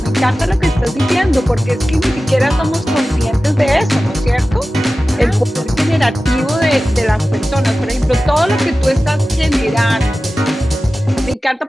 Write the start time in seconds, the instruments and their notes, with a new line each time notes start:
Already playing: analog synth pad G#3 D#4 F#4 B4
0.05 sub bass G#2, acid bass D#3, tambourine, high conga
0.16 acid bass G#2, snare, clap, closed hi-hat, tambourine
0.29 acid bass G#2, snare
0.39 sub bass F#1, acid bass G#2, closed hi-hat, tambourine
0.52 kick, tambourine
0.63 sub bass G#1, acid bass D#3, synth stab G#3 D#4 F#4 B4, kick, closed hi-hat, tambourine
0.75 acid bass A#2, kick, high conga
0.86 acid bass D#3, closed hi-hat, tambourine
0.99 acid bass G#2, sub bass G#2, synth stab G#3 D#4 F#4 B4, snare, tambourine
1.10 acid bass G#2, snare, clap, closed hi-hat, tambourine
1.23 sub bass C#2, acid bass G#2
1.33 snare, closed hi-hat, tambourine, high conga
1.46 sub bass G#2, acid bass D#3, kick, tambourine
1.57 acid bass A#2, closed hi-hat, tambourine
1.69 acid bass D#3, closed hi-hat
1.80 sub bass B1, acid bass G#2, closed hi-hat, tambourine
1.93 sub bass D#2, acid bass G#2, tambourine, high conga
2.04 sub bass G#1, acid bass G#2, snare, clap, closed hi-hat, tambourine
2.16 snare, low conga
2.27 sub bass G#2, acid bass D#3, closed hi-hat, tambourine
2.40 acid bass A#2, snare, tambourine, low conga
2.50 sub bass G#1, acid bass D#3, synth stab G#3 D#4 F#4 B4, kick, closed hi-hat, tambourine
2.64 acid bass G#2, closed hi-hat, high conga
2.74 acid bass G#2, closed hi-hat, tambourine
2.87 acid bass G#2, sub bass G#2, synth stab G#3 D#4 F#4 A#4, snare, tambourine
2.98 snare, clap, open hi-hat, tambourine
3.10 sub bass C#2, acid bass D#3, closed hi-hat
3.20 acid bass A#2, closed hi-hat, tambourine, high conga
3.33 sub bass G#2, acid bass D#3, kick, tambourine
3.44 acid bass G#2, closed hi-hat, tambourine
3.57 acid bass G#2, snare
3.68 sub bass G#1, acid bass G#2, closed hi-hat, tambourine
3.80 sub bass G#2, tambourine, high conga
3.91 acid bass D#3, snare, clap, closed hi-hat, tambourine
4.04 acid bass A#2, snare
4.15 sub bass F#1, acid bass D#3, closed hi-hat, tambourine
4.27 acid bass G#2, kick, tambourine
4.38 sub bass G#1, acid bass G#2, kick, closed hi-hat, tambourine
4.51 acid bass G#2, kick, high conga
4.62 closed hi-hat, tambourine
4.74 sub bass G#2, acid bass D#3, synth stab G#3 D#4 F#4 B4, snare, tambourine
4.85 acid bass A#2, snare, clap, closed hi-hat, tambourine
4.98 sub bass C#2, acid bass D#3
5.08 acid bass G#2, snare, closed hi-hat, tambourine, high conga
5.21 sub bass G#2, acid bass G#2, kick, tambourine
5.32 acid bass G#2, closed hi-hat, tambourine
5.45 closed hi-hat
5.55 acid bass D#3, closed hi-hat, tambourine
5.68 sub bass G#1, acid bass A#2, tambourine, high conga
5.79 sub bass G#2, acid bass D#3, snare, clap, closed hi-hat, tambourine
5.92 acid bass G#2, snare, low conga
6.02 acid bass G#2, tambourine
6.15 acid bass G#2, tambourine, low conga
6.25 sub bass G#1, synth stab G#3 D#4 F#4 B4, analog synth pad C#5, kick, closed hi-hat, tambourine
6.38 acid bass D#3, closed hi-hat, high conga
6.49 acid bass A#2, closed hi-hat, ride, tambourine
6.62 sub bass G#2, acid bass D#3, synth stab G#3 D#4 F#4 A#4, snare, tambourine
6.72 acid bass G#2, snare, clap, open hi-hat, tambourine
6.85 sub bass C#2, acid bass G#2, closed hi-hat
6.96 acid bass G#2, closed hi-hat, ride, tambourine, high conga
7.09 sub bass G#2, kick, tambourine
7.19 acid bass D#3, closed hi-hat, tambourine
7.32 acid bass A#2, snare
7.42 sub bass G#1, acid bass D#3, closed hi-hat, ride, tambourine
7.55 acid bass G#2, sub bass G#2, tambourine, high conga
7.65 acid bass G#2, snare, clap, closed hi-hat, tambourine
7.79 acid bass G#2, snare
7.89 sub bass F#1, closed hi-hat, ride, tambourine
8.02 acid bass D#3, kick, tambourine
8.12 sub bass G#1, acid bass A#2, synth stab G#3 D#4 F#4 B4, kick, closed hi-hat, tambourine
8.25 acid bass D#3, kick, high conga
8.36 acid bass G#2, closed hi-hat, ride, tambourine
8.49 acid bass G#2, sub bass G#2, synth stab G#3 D#4 F#4 B4, snare, tambourine
8.59 acid bass G#2, snare, clap, closed hi-hat, tambourine
8.72 sub bass C#2
8.83 acid bass D#3, snare, closed hi-hat, ride, tambourine, high conga
8.96 sub bass G#2, acid bass A#2, kick, tambourine
9.06 acid bass D#3, closed hi-hat, tambourine
9.20 acid bass G#2, closed hi-hat
9.30 sub bass B1, acid bass G#2, closed hi-hat, ride, tambourine
9.43 sub bass D#2, acid bass G#2, tambourine, high conga
9.53 sub bass G#1, snare, clap, closed hi-hat, tambourine
9.66 acid bass D#3, snare, low conga
9.77 sub bass G#2, acid bass A#2, closed hi-hat, ride, tambourine
9.90 acid bass D#3, snare, tambourine, low conga
10.00 sub bass G#1, acid bass G#2, synth stab G#3 D#4 F#4 B4, kick, closed hi-hat, tambourine
10.13 acid bass G#2, closed hi-hat, high conga
10.24 acid bass G#2, closed hi-hat, ride, tambourine
10.37 sub bass G#2, synth stab G#3 D#4 F#4 A#4, snare, tambourine
10.47 acid bass D#3, snare, clap, open hi-hat, tambourine
10.60 sub bass C#2, acid bass A#2, closed hi-hat
10.70 acid bass D#3, closed hi-hat, ride, tambourine, high conga
10.84 sub bass G#2, acid bass G#2, kick, tambourine
10.94 acid bass G#2, closed hi-hat, tambourine
11.07 acid bass G#2, snare
11.17 sub bass G#1, snare, open hi-hat, ride, tambourine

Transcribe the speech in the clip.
Me encanta lo que estás diciendo, porque es que ni siquiera somos conscientes de eso, ¿no es cierto? El poder generativo de, de, las personas. Por ejemplo, todo lo que tú estás generando, me encanta,